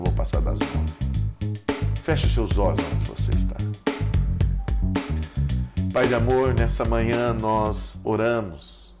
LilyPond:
<<
  \new Staff \with { instrumentName = "Fingered electric bass" } { \clef bass \time 4/4 \key ges \lydian \tempo 4 = 110 aes,,16 r8 aes,16 r16 ees,16 r16 c,16 aes,,16 r16 aes,16 r8 aes,,16 r16 ges,,16 | aes,,16 r8 aes,16 r16 aes,,16 r16 aes,,16 ges,16 r16 aes,16 r8 aes,,16 ges,,16 f,,16 | ges,,16 r8 ges,16 r16 ees,16 r16 des,16 ces,16 r16 ges,16 r8 aes,,16 r16 fes,,16 | ges,,16 r8 ges,16 r16 ces,16 r16 ces,16 ges,16 r16 ges,16 ces,16 ges,16 ges,,16 r16 fes,,16 | }
  \new DrumStaff \with { instrumentName = "Drums" } \drummode { \time 4/4 <hh bd>8 <hh bd>8 <hh sn>8 hh16 hh16 hh8 hh16 hh16 <hh sn>8 hh8 | <hh bd>8 <hh bd>8 <hh sn>8 hh16 hh16 <hh bd>8 hh16 hh16 <hh sn>8 <hh bd>8 | <hh bd>8 <hh bd>8 <hh sn>8 hh16 hh16 hh8 hh16 hh16 <hh sn>8 hh8 | <hh bd>8 <hh bd>8 <hh sn>8 hh16 hh16 <hh bd>8 hh16 hh16 hh8 hh16 sn16 | }
>>